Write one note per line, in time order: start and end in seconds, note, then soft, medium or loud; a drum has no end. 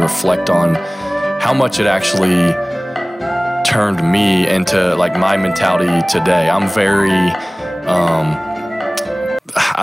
0.00 0.41 G3 soft
0.00 0.41 B3 soft
0.00 0.42 D4 soft
0.00 0.13 B4 medium
0.00 0.13 D5 medium
0.00 0.13 G5 soft
0.00 0.12 B5 medium
0.00 bombo rim medium
0.13 0.24 B4 soft
0.13 0.25 D5 soft
0.13 0.25 B5 soft
0.25 0.74 D3 medium
0.25 0.50 G4 medium
0.25 0.49 B4 medium
0.25 0.49 D5 medium
0.25 0.96 D5 medium
0.25 0.48 G5 medium
0.25 0.50 B5 medium
0.25 bombo rim soft
0.25 bombo low medium
0.39 bombo rim soft
0.49 0.73 G3 soft
0.49 0.74 B3 soft
0.49 0.74 D4 soft
0.49 0.63 B4 medium
0.49 0.62 D5 medium
0.49 0.62 G5 medium
0.49 0.61 B5 medium
0.62 0.73 B4 soft
0.62 0.73 D5 soft
0.62 0.73 B5 soft
0.73 1.14 G3 soft
0.73 1.14 B3 soft
0.73 0.99 G4 medium
0.73 0.98 B4 medium
0.73 0.98 D5 medium
0.73 0.98 G5 medium
0.73 0.99 B5 medium
0.73 bombo rim medium
0.99 1.47 D3 medium
0.99 1.11 B4 medium
0.99 1.10 D5 medium
0.99 1.52 D5 medium
0.99 1.12 G5 medium
0.99 1.09 B5 medium
0.99 bombo low medium
1.10 1.22 B4 soft
1.10 1.23 D5 soft
1.10 1.23 B5 soft
1.23 1.47 G3 soft
1.23 1.47 B3 soft
1.23 1.48 D4 medium
1.23 1.48 G4 medium
1.23 1.47 B4 medium
1.23 1.48 D5 medium
1.23 1.46 G5 medium
1.23 1.48 B5 medium
1.48 1.68 G3 soft
1.48 1.68 B3 soft
1.48 1.69 D4 soft
1.48 1.61 B4 medium
1.48 1.60 D5 medium
1.48 1.60 G5 medium
1.48 1.59 B5 medium
1.48 bombo rim medium
1.60 1.72 B4 soft
1.60 1.73 D5 soft
1.60 1.73 B5 soft
1.73 2.21 F2 medium
1.73 1.95 A4 medium
1.73 1.96 C5 medium
1.73 1.97 F5 medium
1.73 bombo rim soft
1.73 bombo low medium
1.86 bombo rim soft
1.97 2.21 A3 soft
1.97 2.22 C4 soft
1.97 2.22 F4 medium
1.97 2.09 A4 medium
1.97 2.09 C5 medium
1.97 2.21 D5 medium
1.97 2.21 E5 medium
1.97 2.08 F5 medium
2.09 2.21 C5 soft
2.09 2.22 F5 soft
2.22 2.61 A3 soft
2.22 2.62 C4 soft
2.22 2.62 F4 medium
2.22 2.44 A4 medium
2.22 2.44 C5 medium
2.22 2.68 D5 medium
2.22 2.45 F5 medium
2.22 2.68 F5 medium
2.22 bombo rim medium
2.45 2.94 C3 medium
2.45 2.58 A4 medium
2.45 2.58 C5 medium
2.45 2.56 F5 medium
2.45 bombo low medium
2.58 2.70 C5 soft
2.58 2.70 F5 soft
2.70 2.94 A3 soft
2.70 2.94 C4 soft
2.70 2.95 F4 soft
2.70 2.94 A4 medium
2.70 2.95 C5 medium
2.70 2.94 C5 medium
2.70 2.94 D5 medium
2.70 2.95 F5 medium
2.95 3.34 A3 soft
2.95 3.35 C4 soft
2.95 3.35 F4 medium
2.95 3.07 A4 soft
2.95 3.08 C5 medium
2.95 3.02 E5 medium
2.95 3.02 F5 medium
2.95 3.07 F5 medium
2.95 bombo rim medium
3.08 3.19 C5 soft
3.08 3.20 F5 soft
3.20 3.67 C3 medium
3.20 3.43 A4 medium
3.20 3.44 C5 medium
3.20 3.65 F5 loud
3.20 3.45 F5 medium
3.20 3.65 A5 medium
3.20 bombo low medium
3.44 3.67 A3 soft
3.44 3.68 C4 soft
3.44 3.68 F4 soft
3.44 3.56 A4 medium
3.44 3.56 C5 medium
3.44 3.55 F5 medium
3.44 bombo rim soft
3.56 3.67 C5 soft
3.56 3.68 F5 soft
3.68 4.08 A3 soft
3.68 4.08 C4 soft
3.68 4.08 F4 soft
3.68 3.91 A4 medium
3.68 3.92 C5 medium
3.68 3.92 F5 medium
3.68 bombo rim medium
3.92 4.40 C3 medium
3.92 4.05 A4 medium
3.92 4.05 C5 medium
3.92 4.03 F5 medium
3.92 4.44 F5 medium
3.92 4.45 A5 medium
3.92 bombo low medium
4.05 4.16 C5 soft
4.05 4.16 F5 soft
4.17 4.41 A3 soft
4.17 4.41 C4 soft
4.17 4.42 F4 soft
4.17 4.41 A4 medium
4.17 4.41 C5 medium
4.17 4.42 F5 medium
4.17 bombo rim soft
4.42 4.61 A3 soft
4.42 4.62 C4 soft
4.42 4.62 F4 soft
4.42 4.54 A4 soft
4.42 4.54 C5 medium
4.42 4.52 F5 medium
4.53 4.64 C5 soft
4.53 4.65 F5 soft
4.66 5.14 A2 medium
4.66 4.90 E4 medium
4.66 4.90 A4 medium
4.66 4.90 C5 medium
4.66 4.73 D5 medium
4.66 4.89 E5 medium
4.66 4.90 A5 medium
4.66 4.73 A5 medium
4.66 bombo rim soft
4.66 bombo low medium
4.79 bombo rim soft
4.90 5.14 A3 soft
4.90 5.14 C4 soft
4.90 5.03 E4 soft
4.90 5.14 E4 soft
4.90 5.02 A4 medium
4.90 5.03 E5 medium
4.90 5.14 E5 medium
4.90 5.02 A5 medium
5.03 5.14 E4 soft
5.03 5.14 A4 soft
5.03 5.14 A5 soft
5.14 5.54 A3 soft
5.14 5.54 C4 soft
5.14 5.37 E4 medium
5.14 5.38 A4 medium
5.14 5.39 C5 medium
5.14 5.63 E5 medium
5.14 5.37 E5 medium
5.14 5.66 E5 medium
5.14 5.38 A5 medium
5.14 bombo rim medium
5.38 5.87 E2 medium
5.38 5.51 E4 medium
5.38 5.50 A4 medium
5.38 5.51 E5 medium
5.38 5.50 A5 medium
5.38 bombo low medium
5.51 5.62 E4 soft
5.51 5.62 A4 soft
5.51 5.62 A5 soft
5.63 5.88 A3 soft
5.63 5.88 C4 soft
5.63 5.87 E4 medium
5.63 5.88 E4 medium
5.63 5.87 A4 medium
5.63 5.88 C5 medium
5.63 5.90 D5 medium
5.63 5.89 D5 medium
5.63 5.67 E5 medium
5.63 5.86 E5 medium
5.63 5.88 A5 medium
5.87 6.28 A3 soft
5.87 6.28 C4 soft
5.87 6.00 E4 medium
5.87 6.28 E4 medium
5.87 5.99 A4 medium
5.87 6.00 E5 soft
5.87 6.14 G5 medium
5.87 5.92 G#5 medium
5.87 5.94 G#5 medium
5.87 5.98 A5 medium
5.87 bombo rim medium
5.93 6.13 G5 medium
6.00 6.11 E4 soft
6.00 6.12 A4 soft
6.00 6.12 A5 soft
6.12 6.60 E2 medium
6.12 6.35 E4 medium
6.12 6.36 A4 medium
6.12 6.37 C5 medium
6.12 6.34 E5 medium
6.12 6.61 A5 medium
6.12 6.36 A5 medium
6.12 6.61 A5 medium
6.12 6.16 B5 medium
6.12 bombo rim soft
6.12 bombo low medium
6.36 6.61 A3 soft
6.36 6.61 C4 soft
6.36 6.48 E4 medium
6.36 6.61 E4 soft
6.36 6.48 A4 medium
6.36 6.49 E5 medium
6.36 6.47 A5 medium
6.48 6.60 E4 soft
6.48 6.60 A4 soft
6.48 6.60 A5 soft
6.61 7.01 A3 soft
6.61 7.01 C4 soft
6.61 6.84 E4 medium
6.61 7.01 E4 medium
6.61 6.85 A4 medium
6.61 6.86 C5 medium
6.61 6.83 E5 medium
6.61 6.85 A5 medium
6.61 bombo rim medium
6.84 7.34 E2 medium
6.84 6.98 E4 medium
6.84 6.97 A4 medium
6.84 6.97 E5 medium
6.84 6.94 A5 medium
6.84 6.95 A5 loud
6.84 6.96 A5 medium
6.84 bombo low medium
6.93 7.01 C6 medium
6.97 7.09 E4 soft
6.97 7.09 A4 soft
6.97 7.09 A5 soft
6.97 7.41 A5 medium
6.97 7.04 B5 medium
7.03 7.41 A5 medium
7.09 7.33 A3 soft
7.09 7.34 C4 soft
7.09 7.33 E4 medium
7.09 7.34 E4 medium
7.09 7.33 A4 medium
7.09 7.34 C5 medium
7.09 7.32 E5 medium
7.09 7.34 A5 medium
7.33 7.54 A3 soft
7.33 7.54 C4 soft
7.33 7.46 E4 medium
7.33 7.55 E4 soft
7.33 7.45 A4 medium
7.33 7.46 E5 medium
7.33 7.44 A5 medium
7.33 bombo rim medium
7.46 7.58 E4 soft
7.46 7.57 A4 soft
7.46 7.58 A5 soft
7.58 8.07 D3 medium
7.58 7.81 A4 medium
7.58 7.82 C5 medium
7.58 7.81 D5 medium
7.58 7.82 F5 medium
7.58 bombo rim soft
7.58 bombo low medium
7.82 8.06 A3 soft
7.82 8.07 D4 soft
7.82 8.07 F4 soft
7.82 7.95 A4 medium
7.82 7.94 D5 medium
7.82 7.93 D5 medium
7.82 7.95 E5 medium
7.82 7.93 F5 medium
7.94 8.05 D5 soft
7.94 8.00 E5 medium
7.94 8.06 F5 soft
7.94 8.01 F5 medium
8.06 8.47 A3 soft
8.06 8.47 D4 soft
8.06 8.47 F4 medium
8.06 8.29 A4 medium
8.06 8.30 D5 medium
8.06 8.64 F5 medium
8.06 8.31 F5 medium
8.06 8.65 A5 medium
8.06 bombo rim medium
8.30 8.79 A2 medium
8.30 8.44 A4 medium
8.30 8.43 D5 medium
8.30 8.42 F5 medium
8.30 bombo low medium
8.43 8.54 D5 soft
8.43 8.55 F5 soft
8.55 8.80 A3 soft
8.55 8.81 D4 soft
8.55 8.81 F4 soft
8.55 8.79 A4 medium
8.55 8.80 D5 medium
8.55 8.80 F5 medium
8.68 8.82 E5 medium
8.68 8.84 F5 medium
8.80 9.01 A3 soft
8.80 9.01 D4 soft
8.80 9.01 F4 soft
8.80 8.93 A4 medium
8.80 9.05 D5 medium
8.80 8.92 D5 soft
8.80 9.06 E5 medium
8.80 8.91 F5 medium
8.80 bombo rim medium
8.92 9.04 D5 soft
8.92 9.05 F5 soft
9.05 9.39 A2 medium
9.05 9.28 E4 medium
9.05 9.28 A4 medium
9.05 9.30 C5 medium
9.05 9.39 C5 medium
9.05 9.27 E5 medium
9.05 9.29 A5 medium
9.05 bombo low medium
9.28 9.39 A3 soft
9.28 9.39 C4 soft
9.28 9.39 E4 medium
9.28 9.39 E4 soft
9.28 9.39 A4 medium
9.28 9.39 E5 medium
9.28 9.39 A5 medium
9.28 bombo rim soft